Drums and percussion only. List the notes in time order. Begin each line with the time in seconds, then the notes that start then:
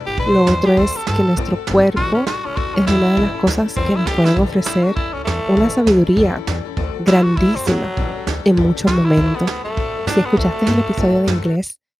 0.18 kick, open hi-hat
0.47 snare, open hi-hat
0.77 kick, open hi-hat
1.07 snare, open hi-hat
1.36 kick, open hi-hat
1.67 snare, open hi-hat
1.97 kick, open hi-hat
2.27 snare, open hi-hat
2.57 kick, open hi-hat
2.87 snare, open hi-hat
3.17 kick, open hi-hat
3.47 snare, open hi-hat
3.77 kick, open hi-hat
4.07 snare, open hi-hat
4.25 snare
4.37 kick, open hi-hat
4.66 snare, open hi-hat
4.97 kick, open hi-hat
5.27 snare, open hi-hat
5.57 kick, open hi-hat
5.87 snare
6.17 kick, open hi-hat
6.47 snare, open hi-hat
6.77 kick, open hi-hat
7.07 snare, open hi-hat
7.37 kick, open hi-hat
7.67 snare
7.97 kick, open hi-hat
8.27 snare, open hi-hat
8.57 kick, open hi-hat
8.87 snare, open hi-hat
9.17 kick, open hi-hat
9.47 snare, open hi-hat
9.77 kick, open hi-hat
10.07 snare
10.37 kick, open hi-hat
10.67 snare
10.97 kick, open hi-hat
11.27 snare, open hi-hat